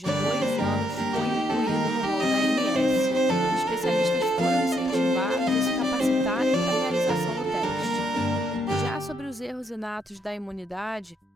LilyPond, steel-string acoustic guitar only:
\new Staff \with { instrumentName = "Steel-string acoustic guitar" } { \time 6/8 \key g \minor \tempo 4. = 111 <g, d g bes d' g'>8 <g bes d' g'>8 <g bes d' g'>8 <g, d g bes d' g'>8 <g bes d' g'>8 <g bes d' g'>8 | <ees g bes ees' g'>8 <bes ees' g'>8 <g bes ees' g'>8 <ees g bes ees' g'>8 <g bes ees' g'>8 <bes ees' g'>8 | <c g c' ees' g'>8 <c' ees' g'>8 <g c' ees' g'>8 <c g c' ees' g'>8 <g c' ees' g'>8 <c' ees' g'>8 | <d f d' f' a'>8 <d' f' a'>8 <f d' f' a'>8 <d f d' f' a'>8 <f d' f' a'>8 <d' f' a'>8 |
<f c' f' a'>8 <c' f' a'>8 <f c' f' a'>8 <f c' f' a'>8 <c' f' a'>8 <c' f' a'>8 | <c g c' ees' g'>8 <c' ees' g'>8 <g c' ees' g'>8 <c g c' ees' g'>8 <g c' ees' g'>8 <c' ees' g'>8 | <d f d' f' a'>8 <d' f' a'>8 <f d' f' a'>8 <d f d' f' a'>8 <f d' f' a'>8 <d' f' a'>8 | <g, d g bes d' bes'>8 <g bes d' bes'>8 <g bes d' bes'>8 <g, d g bes d' bes'>8 <g bes d' bes'>8 <g bes d' bes'>8 |
<g, d g bes d' g'>8 r2 r8 | }